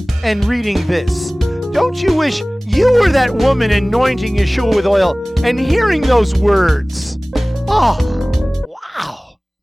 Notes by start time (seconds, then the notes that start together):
0.09 D#2, kick, crash
0.30 closed hi-hat
0.42 kick, closed hi-hat
0.63 closed hi-hat
0.75 F2 D#4, snare
0.97 F4, closed hi-hat
1.07 D#3 C#4 F4 F#4, kick, closed hi-hat
1.28 closed hi-hat
1.41 F#2 A#4, kick, closed hi-hat
1.62 G#4, closed hi-hat
1.74 F4, closed hi-hat
1.95 closed hi-hat
2.08 G#2 F#4, snare
2.28 G#4, closed hi-hat
2.40 A#4, closed hi-hat
2.61 closed hi-hat
2.73 G#1 C5, kick, closed hi-hat
2.94 closed hi-hat
3.06 F#3 C4 E4, kick, closed hi-hat
3.27 A4, closed hi-hat
3.40 B1, snare
3.61 closed hi-hat
3.72 G#4, kick, closed hi-hat
3.93 closed hi-hat
4.05 C2 F#4, closed hi-hat
4.26 closed hi-hat
4.38 kick, closed hi-hat
4.58 B4, closed hi-hat
4.72 D2, snare
4.92 closed hi-hat
5.04 D2 A#4, closed hi-hat
5.25 closed hi-hat
5.37 C#2 F3 A#3 D#4, kick, closed hi-hat
5.58 C5, closed hi-hat
5.70 A#4, kick, closed hi-hat
5.91 closed hi-hat
6.03 C2, snare
6.24 closed hi-hat
6.35 kick, closed hi-hat
6.56 closed hi-hat
6.69 C#2, kick, closed hi-hat
6.89 closed hi-hat
7.01 closed hi-hat
7.22 closed hi-hat
7.33 A#1 C5, snare
7.55 C#5, closed hi-hat
7.67 F#1, closed hi-hat
7.76 D#5
7.89 closed hi-hat
7.98 F1 G#3 B3 D#4 B4, kick, closed hi-hat
8.21 C5, closed hi-hat
8.33 kick, closed hi-hat
8.42 C#5
8.54 closed hi-hat